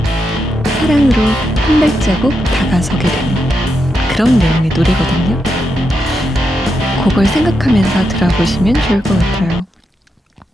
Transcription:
<<
  \new Staff \with { instrumentName = "Distorted electric guitar" } { \clef bass \time 4/4 \key d \minor \tempo 4 = 100 <a, e a>8 <d, a,>8 <d, a,>16 <d, a,>16 <d, a,>16 <c g c'>8 <d, a,>16 <d, a, d>8 <d, a,>16 <a, e>16 <d, a,>16 <d, a,>16 | <f, c>16 <f, c>8 <f, c>16 <g, d>16 <f, c>16 <f, c>16 <bes, f>16 <f, c>8 <f, c>16 r16 <f, c>16 <d, a,>16 r16 <f, c>16 | <c g c'>8 <f, c>8 <f, c>16 <f, c>16 <f, c>16 <d, a, d>8 <f, c>16 <f, c f>8 <f, c>16 <c g>16 <f, c>16 <f, c>16 | <d, a,>16 <d, a,>8 <d, a,>16 <f, c>16 <d, a,>16 <d, a,>16 <g, d>16 <d, a,>8 <d, a,>16 r16 <d, a,>16 <c g>16 r16 <d, a,>16 | }
  \new Staff \with { instrumentName = "Distorted electric guitar" } { \clef bass \time 4/4 \key d \minor <a, e a>8 <d, a,>8 <d, a,>16 <d, a,>16 <d, a,>16 <c g c'>8 <d, a,>16 <d, a, d>8 <d, a,>16 <a, e>16 <d, a,>16 <d, a,>16 | <f, c>16 <f, c>8 <f, c>16 <g, d>16 <f, c>16 <f, c>16 <bes, f>16 <f, c>8 <f, c>16 r16 <f, c>16 <d, a,>16 r16 <f, c>16 | <c g c'>8 <f, c>8 <f, c>16 <f, c>16 <f, c>16 <d, a, d>8 <f, c>16 <f, c f>8 <f, c>16 <c g>16 <f, c>16 <f, c>16 | <d, a,>16 <d, a,>8 <d, a,>16 <f, c>16 <d, a,>16 <d, a,>16 <g, d>16 <d, a,>8 <d, a,>16 r16 <d, a,>16 <c g>16 r16 <d, a,>16 | }
  \new Staff \with { instrumentName = "Fingered electric bass" } { \clef bass \time 4/4 \key d \minor a,,8 d,,8 d,,16 d,,16 d,,16 c,8 d,,16 d,,8 d,,16 a,,16 d,,16 d,,16 | f,,16 f,,8 f,,16 g,,16 f,,16 f,,16 bes,,16 f,,8 f,,16 r16 f,,16 d,,16 r16 f,,16 | c,8 f,,8 f,,16 f,,16 f,,16 d,,8 f,,16 f,,8 f,,16 c,16 f,,16 f,,16 | d,,16 d,,8 d,,16 f,,16 d,,16 d,,16 g,,16 d,,8 d,,16 r16 d,,16 c,16 r16 d,,16 | }
  \new DrumStaff \with { instrumentName = "Drums" } \drummode { \time 4/4 <hho bd>4 <hho sn>8. bd16 hho8 bd8 <hho sn>16 bd8. | <hho bd>4 <hho sn>8. bd16 hho8 bd8 <hho sn>16 bd8. | <hho bd>4 <hho sn>8. bd16 hho8 bd8 <hho sn>8 tommh16 bd16 | <hho bd>4 <hho sn>8. bd16 hho8 bd8 <hho sn>16 bd8. | }
>>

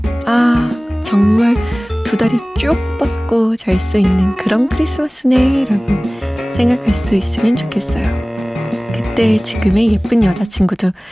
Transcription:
<<
  \new Staff \with { instrumentName = "Clean electric guitar" } { \time 4/4 \key ees \minor \tempo 4 = 90 <des' ges' aes'>16 r8 <des' ges' aes'>16 r8 <des' ges' bes'>16 r8 <des' ges' aes'>16 r8 <des' ges' aes'>8 r8 | <des' ges' aes'>8 <des' ges' aes'>8 r8 <des' ges' aes'>8 <des' ges' aes'>8 r8 <des' ges' aes'>8 r8 | <des' ges' aes'>16 r8 <des' ges' aes'>16 r8 <des' ges' bes'>16 r8 <des' ges' aes'>16 r8 <des' ges' aes'>8 r8 | <des' ges' aes'>16 r8 <des' ges' aes'>16 r8 <des' ges' aes'>16 r8 <des' ges' bes'>16 r8. <des' ges' aes'>16 r8 | }
  \new Staff \with { instrumentName = "Tenor saxophone" } { \time 4/4 \key ees \minor des'8 ees'4 ges'8 bes'16 aes'16 bes'16 a'8 aes'16 ges'16 bes'16~ | bes'4~ bes'16 r8. aes'16 ges'16 ges'16 ees'16 ges'8 r8 | des16 ees16 bes,8. des16 des8. ees16 bes,8 des16 ees16 des8 | bes,2.~ bes,8 r8 | }
  \new Staff \with { instrumentName = "Clean electric guitar" } { \clef bass \time 4/4 \key ees \minor aes16 r16 bes16 r16 bes16 r8 ges16 r16 aes16 aes16 r8 ges16 r16 aes16 | r1 | aes16 r16 bes16 r16 bes16 r8 ges16 r16 aes16 aes16 r8 ges16 r16 aes16 | r8 bes16 bes16 r16 ges16 r16 ges16 r16 aes16 r16 bes16 r8 aes16 r16 | }
  \new Staff \with { instrumentName = "Analog synth bass" } { \clef bass \time 4/4 \key ees \minor ees,16 r16 ees16 ees16 r16 ees,16 r16 ges,16 r16 ees,16 r16 ees,16 r16 ees16 r16 d,16 | ees,8 ees,8 r8 ees,8 ees,8 r8 ees,8 r8 | ees,16 r16 ees16 ees16 r16 ees,16 r16 ges,16 r16 ees,16 r16 ees,16 r16 ees16 r16 d,16 | ees,16 r16 ees16 ees16 r16 bes,16 r16 aes,16 r16 ees,16 r16 ees,16 r16 ees16 r16 d,16 | }
  \new DrumStaff \with { instrumentName = "Drums" } \drummode { \time 4/4 <hh bd>8 hh16 <hh bd sn>16 <hh sn>8 hh8 hh16 <hh bd>16 <hho bd sn>8 <hh sn>16 sn16 hh16 <bd sn>16 | <cymc bd sn>8 <bd sn>8 r8 <bd sn>8 <bd sn>4 <cymc bd sn>4 | <cymc bd>8 hh16 <hh bd sn>16 <hh sn>8 hh8 hh16 <hh bd>16 <hho bd sn>8 <hh sn>16 sn16 hh16 bd16 | <hh bd>8 hh16 <hh sn>16 <hh sn>8 <hh bd>8 hh16 hh16 <hho bd sn>8 <hh sn>16 <bd sn>16 hh16 sn16 | }
>>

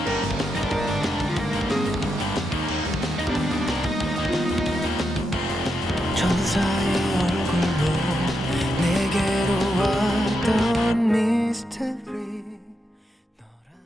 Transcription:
<<
  \new Staff \with { instrumentName = "Lead electric guitar" } { \time 4/4 \key f \mixolydian \tempo 4 = 182 r4. <ees' ees''>16 <d' d''>4~ <d' d''>16 <d' d''>8. <f f'>16 | <bes bes'>4. r2 r8 | r4. <ees' ees''>16 <d' d''>4~ <d' d''>16 <d' d''>8 <ees' ees''>8~ | <ees' ees''>2~ <ees' ees''>8 r4. |
r1 | r1 | r1 | r1 |
r1 | }
  \new Staff \with { instrumentName = "Distorted electric guitar" } { \clef bass \time 4/4 \key f \mixolydian <g, d g>8 <g, d>8 <g, d>8 <g, d g>8 <g, d>8 <g, d>8 <g, d g>8 <g, d>8 | <g, d>8 <g, d g>8 <g, d>8 <g, d>8 <g, d>8 <g, d g>8 <g, d>8 <ees g bes>8 | <ees g bes>8 <ees g>8 <ees g>8 <ees g bes>8 <ees g>8 <ees g>8 <ees g bes>8 <ees g>8 | <ees g>8 <ees g bes>8 <ees g>8 <ees g>8 <ees g>8 <ees g bes>8 <ees g>8 <ees g>8 |
<f a c' f'>2.~ <f a c' f'>8 <f a c' f'>8 | <f a c' f'>2.~ <f a c' f'>8 <f a c' f'>8 | <c e g c' e'>2.~ <c e g c' e'>8 <c e g c' e'>8 | <c e g c' e'>2.~ <c e g c' e'>8 <c e g c' e'>8 |
<bes, f bes d'>8 <bes, f bes d'>8 r2. | }
  \new Staff \with { instrumentName = "Distorted electric guitar" } { \clef bass \time 4/4 \key f \mixolydian <g, d g>2~ <g, d g>8 <g, d g>8 <g, d g>4 | <g, d g>2~ <g, d g>8 <g, d g>8 <g, d g>8 <ees bes ees'>8~ | <ees bes ees'>2 <ees bes ees'>8 <ees bes ees'>4 <ees bes ees'>8~ | <ees bes ees'>2 <ees bes ees'>8 <ees bes ees'>4 r8 |
r1 | r1 | r1 | r1 |
r1 | }
  \new Staff \with { instrumentName = "Distorted electric guitar" } { \clef bass \time 4/4 \key f \mixolydian <g, d g>8 <g, d>8 <g, d>8 <g, d g>8 <g, d>8 <g, d>8 <g, d g>8 <g, d>8 | <g, d>8 <g, d g>8 <g, d>8 <g, d>8 <g, d>8 <g, d g>8 <g, d>8 <ees bes ees'>8 | <ees bes ees'>8 <ees bes>8 <ees bes>8 <ees bes ees'>8 <ees bes>8 <ees bes>8 <ees bes ees'>8 <ees bes>8 | <ees bes>8 <ees bes ees'>8 <ees bes>8 <ees bes>8 <ees bes>8 <ees bes ees'>8 <ees bes>8 <ees bes>8 |
<f, c f>2~ <f, c f>8 <f, c f>8 <f, c f>4 | <f, c f>2~ <f, c f>8 <f, c f>8 <f, c f>4 | <c g c'>2~ <c g c'>8 <c g c'>8 <c g c'>4 | <c g c'>2~ <c g c'>8 <c g c'>8 <c g c'>4 |
<bes, f bes>8 <bes, f bes>8 r2. | }
  \new Staff \with { instrumentName = "Picked electric bass" } { \clef bass \time 4/4 \key f \mixolydian g,,8 g,,8 g,,8 g,,8 g,,8 g,,8 f,,4 | g,,8 g,,8 g,8 g,,8 g,,8 g,,8 f,8 ees,8 | ees,8 ees,8 ees,8 ees,8 ees,8 ees,8 c,4 | ees,8 ees,8 ees8 ees,8 ees,8 ees,8 ees,4 |
f,,8 f,,8 f,,8 f,,8 f,,8 f,,8 f,,8 a,,8 | f,,8 f,,8 f,,8 f,,8 f,,8 f,,8 f,,8 a,,8 | c,8 c,8 c,8 c,8 c,8 c,8 c,8 e,8 | c,8 c,8 c,8 c,8 c,8 c,8 c,8 e,8 |
bes,,8 bes,,8 r2. | }
  \new DrumStaff \with { instrumentName = "Drums" } \drummode { \time 4/4 cymc8 hho16 bd16 <hho sn>8 hho16 bd16 <hho bd>8 hho8 <hho sn>8 <hho bd>8 | <hho bd>8 hho16 bd16 <hho sn>8 hho16 bd16 <hho bd>8 hho8 <hho sn>8 <hho bd>8 | cymc8 hho16 bd16 <hho sn>8 hho16 bd16 <hho bd>8 hho8 <hho sn>8 <hho bd>8 | <hho bd>8 hho16 bd16 <hho sn>8 hho16 bd16 <hho bd>8 hho8 <hho sn>8 <hho bd>8 |
<cymc bd>8 hho8 <hho sn>8 hho16 bd16 <hho bd>8 hho8 <hho sn>8 hho16 bd16 | <hho bd>8 hho8 <hho sn>8 hho16 bd16 <hho bd>8 hho8 <hho sn>8 hho16 bd16 | <hho bd>8 hho8 <hho sn>8 hho16 bd16 <hho bd>8 hho8 <hho sn>8 hho16 bd16 | <hho bd>8 hho8 <hho sn>8 hho16 bd16 <hho bd>8 hho8 sn8 tomfh8 |
<bd sn>8 <cymc bd>8 r4 r4 r4 | }
>>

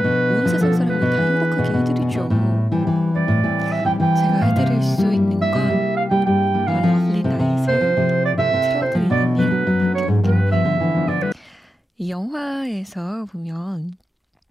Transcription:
<<
  \new Staff \with { instrumentName = "Clarinet" } { \time 4/4 \key a \minor \tempo 4 = 106 b'4 a'8 b'2 r8 | r4. d''4 e''16 g''16 g''8. f''16~ | f''16 r4 r16 e''4 f''16 g''16 g''8. f''16~ | f''16 r4 r16 c''4 d''16 e''8. c''8 |
d''8 b'4 cis''8 b'8 e''4 d''16 b'16 | }
  \new Staff \with { instrumentName = "Nylon-string guitar" } { \time 4/4 \key a \minor << { <f a d'>8. <f a d'>8. <f a d'>8 <b d' gis'>8. <b d' gis'>8. <b d' gis'>16 r16 | <g c' e'>8 r16 <g c' e'>8. <g c' e'>8 <g c' e'>8. <g c' e'>8. <g c' e'>8 | <g bes e'>8. <g bes e'>8. <g bes e'>8 <g bes e'>8. <g bes e'>8. <g bes e'>8 | <c' e' a'>8 r16 <c' e' a'>8. <c' e' a'>16 r16 <c' e' a'>8. <c' e' a'>8. <c' e' a'>8 |
<fis a d'>8 <fis a d'>8 r16 <fis a d'>8. <f b d'>16 r16 <f b d'>8. <f b d'>8 <g a e'>16 | } \\ { b,4 b,4 e4 b,4 | a,4 e4 a,4 e4 | c4 g,4 c4 g,4 | f4 c4 f4 c4 |
b,4 fis,4 g,4 d4 | } >> }
  \new Staff \with { instrumentName = "Nylon-string guitar" } { \clef bass \time 4/4 \key a \minor b,8. f16 f8. b,16 e8. b,16 b,8. b,16 | a,8. e16 e8. a,16 e8. e16 e8. a,16 | c8. g16 g8. c16 g8. g16 g8. e16 | f8. c16 c8. f16 c8. c16 c8. f16 |
b,8. fis16 fis8. gis,16 g,8. d16 e8 d8 | }
>>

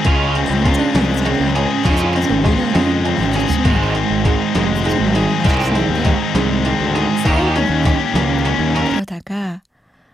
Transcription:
<<
  \new Staff \with { instrumentName = "Distorted electric guitar" } { \time 6/8 \key aes \major \tempo 4. = 67 des8 c'8 f'8 aes8 c'8 aes'8 | des8 c'8 f'8 aes8 c'8 aes'8 | aes,8 c'8 ees'8 aes8 c'8 aes'8 | aes,8 c'8 ees'8 aes8 c'8 aes'8 |
ees8 des'8 g'8 bes8 des'8 bes'8 | }
  \new Staff \with { instrumentName = "Overdriven electric guitar" } { \clef bass \time 6/8 \key aes \major <aes des' f'>8 <aes des'>8 <aes des'>8 <aes des'>8 <aes des'>8 <aes des'>8 | <aes des' f'>8 <aes des'>8 <aes des'>8 <aes des'>8 <aes des'>8 <aes des'>8 | <ees aes c'>8 <ees aes>8 <ees aes>8 <ees aes>8 <ees aes>8 <ees aes>8 | <ees aes c'>8 <ees aes>8 <ees aes>8 <ees aes>8 <ees aes>8 <ees aes>8 |
<bes des' g'>8 <bes des'>8 <bes des'>8 <bes des'>8 <bes des'>8 <bes des'>8 | }
  \new Staff \with { instrumentName = "Picked electric bass" } { \clef bass \time 6/8 \key aes \major des,8. des,8 r16 c,8. des,8 r16 | f,8. aes,,8 r16 f,8. aes,,8 r16 | aes,,8. aes,,8 r16 f,,8. aes,,8 r16 | c,8. ees,8 r16 c,8. d,8 r16 |
ees,8. ees,8 r16 des,8. ees,8 r16 | }
  \new DrumStaff \with { instrumentName = "Drums" } \drummode { \time 6/8 <hh bd>8 hh8 <hh bd>8 <hh sn>8 hh8 hh8 | <hh bd>8 hh8 <hh bd>8 <hh sn>8 hh8 <hh tommh>16 tomfh16 | <hh bd>8 hh8 <hh bd>8 <hh sn>8 hh8 hh8 | <hh bd>8 hh8 <hh bd>8 <hh sn>8 hh8 hh8 |
<hh bd>8 hh8 <hh bd>8 <hh sn>8 hh8 hh8 | }
>>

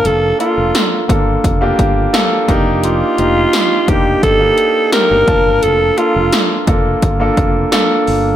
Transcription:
<<
  \new Staff \with { instrumentName = "Alto saxophone" } { \time 4/4 \key bes \major \tempo 4 = 86 a'8 f'4 r2 r8 | f'4. g'8 a'4 bes'4 | a'8 f'4 r2 r8 | }
  \new Staff \with { instrumentName = "Grand piano" } { \time 4/4 \key bes \major <bes d' f' a''>16 r16 <bes d' f' a'>8. r16 <bes d' f' a'>8. <bes d' f' g'>8. <bes d' f' a'>8 <bes d' ees' g'>8~ | <bes d' ees' g'>16 r16 <bes d' ees' g'>8. r16 <bes d' ees' g'>8. <bes d' ees' g'>8. <bes d' ees' g'>8 <bes d' f' a''>8~ | <bes d' f' a''>16 r16 <bes d' f' a'>8. r16 <bes d' f' a'>8. <bes d' f' a'>8. <bes d' f' a'>8. r16 | }
  \new Staff \with { instrumentName = "Fretless electric bass" } { \clef bass \time 4/4 \key bes \major f,,8 r16 f,,16 r8 g,,8 f,,8 g,,8 r8 f,,8~ | f,,8 f,,8 r8 f,,8 g,,8 r8. g,,16 f,,16 g,,16 | f,,8 r16 f,,16 r8 f,,8 g,,8 f,,8 r8 g,,8 | }
  \new DrumStaff \with { instrumentName = "Drums" } \drummode { \time 4/4 hh8 hh8 <hh sn tamb>8 <hh bd>8 <hh bd>8 <hh bd>8 <hh sn tamb>8 <hh bd>8 | hh8 hh8 <hh sn tamb>8 <hh bd>8 <hh bd>8 hh8 <hh sn tamb>8 <hh bd>8 | hh8 hh8 <hh sn tamb>8 <hh bd>8 <hh bd>8 <hh bd>8 <hh sn tamb>8 hho8 | }
>>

